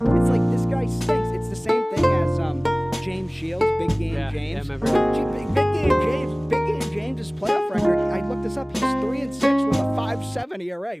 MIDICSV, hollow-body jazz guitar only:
0, 0, Header, 1, 2, 480
1, 0, Start_track
1, 0, Tempo, 960000
1, 27, Time_signature, 4, 2, 24, 8
1, 1947, Tempo, 970874
1, 5180, End_track
2, 0, Start_track
2, 0, Title_t, "Hollow-body jazz guitar"
2, 0, Program_c, 0, 26
2, 543, Note_on_c, 0, 69, 69
2, 830, Note_off_c, 0, 69, 0
2, 846, Note_on_c, 0, 69, 78
2, 991, Note_off_c, 0, 69, 0
2, 1017, Note_on_c, 0, 72, 84
2, 1306, Note_off_c, 0, 72, 0
2, 1326, Note_on_c, 0, 70, 79
2, 1775, Note_off_c, 0, 70, 0
2, 1805, Note_on_c, 0, 69, 75
2, 1953, Note_off_c, 0, 69, 0
2, 2470, Note_on_c, 0, 68, 69
2, 2755, Note_off_c, 0, 68, 0
2, 2774, Note_on_c, 0, 68, 77
2, 2917, Note_off_c, 0, 68, 0
2, 2940, Note_on_c, 0, 72, 80
2, 3230, Note_off_c, 0, 72, 0
2, 3249, Note_on_c, 0, 70, 73
2, 3699, Note_off_c, 0, 70, 0
2, 3723, Note_on_c, 0, 68, 72
2, 3816, Note_off_c, 0, 68, 0
2, 4382, Note_on_c, 0, 60, 55
2, 4385, Note_on_c, 0, 72, 61
2, 4672, Note_off_c, 0, 60, 0
2, 4672, Note_off_c, 0, 72, 0
2, 4684, Note_on_c, 0, 61, 83
2, 4686, Note_on_c, 0, 73, 75
2, 4832, Note_off_c, 0, 73, 0
2, 4833, Note_off_c, 0, 61, 0
2, 5180, End_track
0, 0, End_of_file